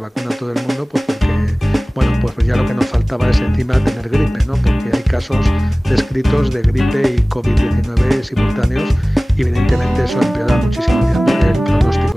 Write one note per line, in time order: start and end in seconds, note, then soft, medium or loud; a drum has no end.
0.16 snare soft
0.30 snare medium
0.56 snare medium
0.69 snare medium
0.95 snare medium
1.09 snare medium
1.21 1.55 E1 medium
1.21 1.42 G#3 medium
1.21 1.35 D4 loud
1.21 1.34 G4 loud
1.21 kick medium
1.21 closed hi-hat medium
1.35 muted clean electric guitar stroke soft
1.48 muted clean electric guitar stroke soft
1.48 closed hi-hat medium
1.61 1.73 G1 medium
1.61 1.79 G#3 medium
1.61 1.78 D4 soft
1.61 1.78 G4 medium
1.61 snare soft
1.61 closed hi-hat medium
1.74 snare medium
1.87 muted clean electric guitar stroke soft
1.87 muted fingered electric bass stroke soft
2.01 2.24 B1 medium
2.01 2.22 G#3 medium
2.01 2.15 D4 medium
2.01 2.13 G4 medium
2.01 kick medium
2.01 snare soft
2.01 closed hi-hat medium
2.14 muted clean electric guitar stroke soft
2.14 closed hi-hat soft
2.28 muted clean electric guitar stroke soft
2.28 closed hi-hat medium
2.40 2.63 G1 medium
2.40 muted clean electric guitar stroke soft
2.40 kick medium
2.40 closed hi-hat soft
2.54 2.75 G#3 medium
2.54 2.68 D4 medium
2.54 2.67 G4 medium
2.54 closed hi-hat medium
2.67 muted clean electric guitar stroke soft
2.67 closed hi-hat medium
2.81 muted fingered electric bass stroke soft
2.81 muted clean electric guitar stroke soft
2.81 snare loud
2.94 3.05 G#1 medium
2.94 muted clean electric guitar stroke medium
2.94 kick medium
2.94 closed hi-hat soft
3.07 closed hi-hat medium
3.20 3.31 G1 medium
3.20 3.33 G#3 medium
3.20 3.34 D4 medium
3.20 3.34 G4 medium
3.20 closed hi-hat medium
3.34 3.55 G#3 medium
3.34 3.48 D4 medium
3.34 3.46 G4 medium
3.34 kick loud
3.34 closed hi-hat medium
3.47 3.58 E1 medium
3.47 muted clean electric guitar stroke soft
3.60 muted clean electric guitar stroke soft
3.60 closed hi-hat medium
3.73 3.84 G1 medium
3.73 3.90 G#3 soft
3.73 3.90 D4 soft
3.73 3.90 G4 medium
3.73 kick medium
3.73 snare soft
3.73 closed hi-hat medium
3.87 snare medium
4.00 muted clean electric guitar stroke soft
4.00 muted fingered electric bass stroke soft
4.00 closed hi-hat soft
4.13 4.25 G#1 medium
4.13 4.34 G#3 medium
4.13 4.27 D4 medium
4.13 4.25 G4 medium
4.13 closed hi-hat medium
4.26 muted clean electric guitar stroke soft
4.26 closed hi-hat soft
4.40 muted clean electric guitar stroke soft
4.40 muted fingered electric bass stroke soft
4.40 kick medium
4.40 closed hi-hat medium
4.53 4.76 B1 medium
4.53 muted clean electric guitar stroke soft
4.53 snare soft
4.53 closed hi-hat soft
4.66 4.87 G#3 medium
4.66 4.79 D4 medium
4.66 4.78 G4 medium
4.66 kick medium
4.66 closed hi-hat medium
4.79 muted clean electric guitar stroke soft
4.79 closed hi-hat medium
4.92 muted clean electric guitar stroke soft
4.92 muted fingered electric bass stroke soft
4.92 snare loud
5.05 5.17 E1 medium
5.05 muted clean electric guitar stroke soft
5.05 kick loud
5.05 closed hi-hat soft
5.19 snare soft
5.19 closed hi-hat medium
5.32 5.43 G1 medium
5.32 5.43 G#3 medium
5.32 5.45 D4 medium
5.32 5.45 G4 medium
5.32 closed hi-hat medium
5.45 5.80 E1 medium
5.45 5.66 G#3 medium
5.45 5.59 D4 medium
5.45 5.57 G4 medium
5.45 kick loud
5.45 closed hi-hat medium
5.58 muted clean electric guitar stroke soft
5.58 closed hi-hat soft
5.71 muted clean electric guitar stroke soft
5.71 closed hi-hat medium
5.85 5.97 G1 medium
5.85 6.02 G#3 soft
5.85 6.02 D4 medium
5.85 6.01 G4 medium
5.85 snare soft
5.85 closed hi-hat soft
5.98 snare medium
6.11 muted fingered electric bass stroke soft
6.11 muted clean electric guitar stroke soft
6.24 6.48 B1 medium
6.24 6.46 G#3 medium
6.24 6.38 D4 medium
6.24 6.37 G4 medium
6.24 kick medium
6.24 snare soft
6.24 closed hi-hat medium
6.38 muted clean electric guitar stroke soft
6.38 closed hi-hat soft
6.51 muted clean electric guitar stroke soft
6.51 closed hi-hat medium
6.64 6.87 G1 medium
6.64 muted clean electric guitar stroke soft
6.64 kick medium
6.77 6.99 G#3 medium
6.77 6.92 D4 medium
6.77 6.91 G4 medium
6.77 closed hi-hat medium
6.91 muted clean electric guitar stroke medium
6.91 closed hi-hat medium
7.04 muted fingered electric bass stroke soft
7.04 muted clean electric guitar stroke soft
7.04 snare loud
7.17 7.29 G#1 medium
7.17 muted clean electric guitar stroke soft
7.17 kick medium
7.17 closed hi-hat soft
7.31 closed hi-hat medium
7.44 7.55 G1 medium
7.44 7.57 G#3 medium
7.44 7.58 D4 medium
7.44 7.59 G4 medium
7.44 closed hi-hat medium
7.57 7.79 G#3 medium
7.57 7.72 D4 medium
7.57 7.71 G4 medium
7.57 kick loud
7.57 closed hi-hat medium
7.70 7.82 E1 medium
7.70 muted clean electric guitar stroke soft
7.70 closed hi-hat soft
7.84 muted clean electric guitar stroke soft
7.84 closed hi-hat medium
7.97 8.08 G1 medium
7.97 8.15 G#3 soft
7.97 8.14 D4 medium
7.97 8.14 G4 medium
7.97 kick medium
7.97 snare soft
7.97 closed hi-hat soft
8.11 snare medium
8.23 muted fingered electric bass stroke soft
8.23 muted clean electric guitar stroke soft
8.36 8.48 G#1 medium
8.36 8.58 G#3 medium
8.36 8.51 D4 medium
8.36 8.49 G4 loud
8.36 closed hi-hat medium
8.50 muted clean electric guitar stroke soft
8.50 closed hi-hat soft
8.63 8.74 B1 medium
8.63 muted clean electric guitar stroke soft
8.63 kick medium
8.63 closed hi-hat medium
8.76 8.89 G#3 medium
8.76 8.90 D4 medium
8.76 8.90 G4 medium
8.76 snare soft
8.90 9.01 E1 medium
8.90 muted clean electric guitar stroke soft
8.90 kick medium
8.90 closed hi-hat medium
9.03 9.14 G1 medium
9.03 muted clean electric guitar stroke soft
9.03 closed hi-hat medium
9.17 muted clean electric guitar stroke soft
9.17 snare loud
9.29 9.41 G1 medium
9.29 muted clean electric guitar stroke soft
9.29 kick medium
9.29 closed hi-hat soft
9.43 9.54 E1 medium
9.43 closed hi-hat medium
9.55 9.67 G1 medium
9.55 9.68 G#3 medium
9.55 9.69 D4 medium
9.55 9.69 G4 medium
9.55 closed hi-hat medium
9.69 10.03 E1 loud
9.69 9.79 E3 medium
9.69 10.12 B3 medium
9.69 muted clean electric guitar stroke soft
9.69 kick loud
9.69 crash medium
9.69 muted conga soft
9.69 low conga medium
9.82 9.94 G#3 medium
9.82 9.95 D4 medium
9.82 9.95 G4 medium
9.95 muted clean electric guitar stroke soft
9.95 closed hi-hat medium
9.95 high conga medium
10.09 10.19 G3 medium
10.09 10.49 D4 medium
10.09 muted clean electric guitar stroke soft
10.09 snare soft
10.09 closed hi-hat medium
10.21 muted clean electric guitar stroke soft
10.21 snare loud
10.21 muted conga soft
10.21 high conga medium
10.35 muted fingered electric bass stroke soft
10.35 muted conga soft
10.48 10.71 B1 medium
10.48 10.65 G#3 medium
10.48 10.59 B3 medium
10.48 10.63 D4 medium
10.48 10.62 D4 medium
10.48 10.62 G#4 medium
10.48 kick medium
10.48 snare soft
10.48 closed hi-hat medium
10.48 high conga medium
10.48 low conga medium
10.61 10.73 G#3 medium
10.61 muted clean electric guitar stroke soft
10.61 closed hi-hat medium
10.75 11.13 E4 medium
10.75 muted clean electric guitar stroke soft
10.75 closed hi-hat medium
10.87 11.00 G#3 medium
10.87 10.99 B3 medium
10.87 11.01 D4 medium
10.87 11.01 G4 medium
10.87 muted fingered electric bass stroke medium
10.87 kick medium
10.87 snare soft
10.87 closed hi-hat soft
11.01 11.13 B1 medium
11.01 muted clean electric guitar stroke soft
11.01 open hi-hat medium
11.14 11.25 B3 medium
11.14 11.57 E4 medium
11.14 muted clean electric guitar stroke soft
11.14 closed hi-hat medium
11.14 high conga loud
11.27 11.49 G#3 loud
11.27 11.49 D4 medium
11.27 11.50 G4 loud
11.27 muted fingered electric bass stroke soft
11.27 snare loud
11.27 high conga medium
11.41 11.52 G1 medium
11.41 kick loud
11.41 closed hi-hat soft
11.41 muted conga soft
11.41 high conga medium
11.54 11.65 G3 medium
11.54 11.83 D4 medium
11.54 muted clean electric guitar stroke soft
11.54 closed hi-hat medium
11.54 low conga medium
11.68 11.79 G1 medium
11.68 11.80 G#3 medium
11.68 11.80 D4 medium
11.68 11.81 G4 medium
11.68 closed hi-hat medium
11.81 12.12 E1 loud
11.81 11.91 E3 medium
11.81 12.10 G4 loud
11.81 muted clean electric guitar stroke soft
11.81 kick loud
11.81 closed hi-hat medium
11.81 muted conga soft
11.81 low conga medium
11.93 12.06 G#3 medium
11.93 12.07 D4 medium
11.93 12.08 G4 medium
11.93 closed hi-hat soft
11.93 muted conga soft
12.07 12.12 G#4 loud
12.07 muted clean electric guitar stroke soft
12.07 closed hi-hat medium
12.07 high conga medium